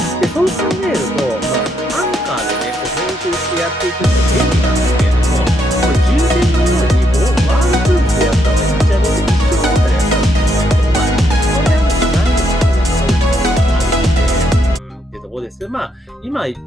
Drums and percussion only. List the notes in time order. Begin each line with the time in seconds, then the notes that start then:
0.11 closed hi-hat
0.23 kick, snare, closed hi-hat
0.35 closed hi-hat
0.47 snare, open hi-hat
0.59 closed hi-hat
0.71 kick, snare, closed hi-hat
0.83 closed hi-hat
0.94 snare, open hi-hat
1.06 closed hi-hat
1.18 kick, snare, closed hi-hat
1.30 closed hi-hat
1.42 snare, open hi-hat
1.54 closed hi-hat
1.66 kick, snare, closed hi-hat
1.78 closed hi-hat
1.90 snare, open hi-hat
2.02 closed hi-hat
2.14 kick, snare, closed hi-hat
2.26 snare, closed hi-hat
2.37 snare, open hi-hat
2.49 snare, closed hi-hat
2.61 kick, snare, closed hi-hat
2.73 snare, closed hi-hat
2.85 snare, open hi-hat
2.97 snare, closed hi-hat
3.09 kick, snare, closed hi-hat
3.21 snare, closed hi-hat
3.33 snare, open hi-hat
3.45 snare, closed hi-hat
4.04 kick, closed hi-hat, crash, cabasa
4.16 closed hi-hat
4.28 open hi-hat, cabasa
4.40 closed hi-hat, cabasa
4.51 kick, snare, closed hi-hat, cabasa
4.64 closed hi-hat
4.75 open hi-hat, cabasa
4.87 closed hi-hat, cabasa
4.99 kick, closed hi-hat, cabasa
5.11 closed hi-hat
5.23 open hi-hat, cabasa
5.35 closed hi-hat, cabasa
5.47 kick, snare, closed hi-hat, cabasa
5.59 closed hi-hat
5.71 open hi-hat, cabasa
5.83 closed hi-hat, cabasa
5.95 kick, closed hi-hat, cabasa
6.06 snare, closed hi-hat
6.18 open hi-hat, cabasa
6.31 cabasa
6.42 kick, snare, closed hi-hat, cabasa
6.54 closed hi-hat
6.66 open hi-hat, cabasa
6.78 closed hi-hat, cabasa
6.90 kick, closed hi-hat, cabasa
7.02 closed hi-hat
7.14 open hi-hat, cabasa
7.26 closed hi-hat, cabasa
7.37 kick, snare, closed hi-hat, cabasa
7.49 closed hi-hat
7.61 open hi-hat, cabasa
7.73 closed hi-hat, cabasa
7.85 kick, closed hi-hat, cabasa
7.97 closed hi-hat
8.09 open hi-hat, cabasa
8.21 closed hi-hat, cabasa
8.33 kick, snare, closed hi-hat, cabasa
8.45 closed hi-hat
8.57 open hi-hat, cabasa
8.68 closed hi-hat, cabasa
8.80 kick, closed hi-hat, cabasa
8.92 closed hi-hat
9.04 open hi-hat, cabasa
9.16 closed hi-hat, cabasa
9.28 kick, snare, closed hi-hat, cabasa
9.40 closed hi-hat
9.52 open hi-hat, cabasa
9.64 closed hi-hat, cabasa
9.76 kick, closed hi-hat, cabasa
9.87 snare, closed hi-hat
9.99 open hi-hat, cabasa
10.11 closed hi-hat, cabasa
10.23 kick, snare, closed hi-hat, cabasa
10.35 closed hi-hat
10.47 open hi-hat, cabasa
10.59 closed hi-hat, cabasa
10.71 kick, closed hi-hat, cabasa
10.83 closed hi-hat
10.95 open hi-hat, cabasa
11.07 closed hi-hat, cabasa
11.18 kick, snare, closed hi-hat, cabasa
11.30 closed hi-hat
11.42 open hi-hat, cabasa
11.54 closed hi-hat, cabasa
11.66 kick, closed hi-hat, ride, cabasa
11.78 closed hi-hat
11.90 open hi-hat, ride, cabasa
12.02 closed hi-hat, cabasa
12.13 kick, snare, closed hi-hat, ride, cabasa
12.25 closed hi-hat
12.37 open hi-hat, ride, cabasa
12.49 closed hi-hat, cabasa
12.61 kick, closed hi-hat, ride, cabasa
12.73 closed hi-hat
12.85 open hi-hat, ride, cabasa
12.97 closed hi-hat, cabasa
13.09 kick, snare, closed hi-hat, ride, cabasa
13.21 closed hi-hat
13.33 open hi-hat, ride, cabasa
13.45 cabasa
13.57 kick, closed hi-hat, ride, cabasa
13.68 snare, closed hi-hat
13.80 open hi-hat, ride, cabasa
13.92 closed hi-hat, cabasa
14.04 kick, snare, closed hi-hat, ride, cabasa
14.16 closed hi-hat
14.28 open hi-hat, ride, cabasa
14.40 closed hi-hat, cabasa
14.52 kick, closed hi-hat, ride, cabasa
14.64 closed hi-hat
14.76 open hi-hat, ride, cabasa